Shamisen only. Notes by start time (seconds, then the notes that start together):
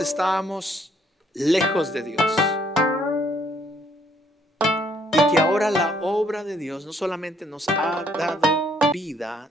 Already playing: D4
1.64 G3
2.20 A3
2.39 G3
2.76 D3
4.61 A3
5.18 D4
5.37 C4
5.75 G3
7.68 G3
7.76 G3
7.83 G3
7.93 G3
7.97 G3
8.07 G3
8.14 G3
8.21 G3
8.28 G3
8.43 D#4
8.81 D4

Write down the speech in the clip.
estábamos lejos de Dios. Y que ahora la obra de Dios no solamente nos ha dado vida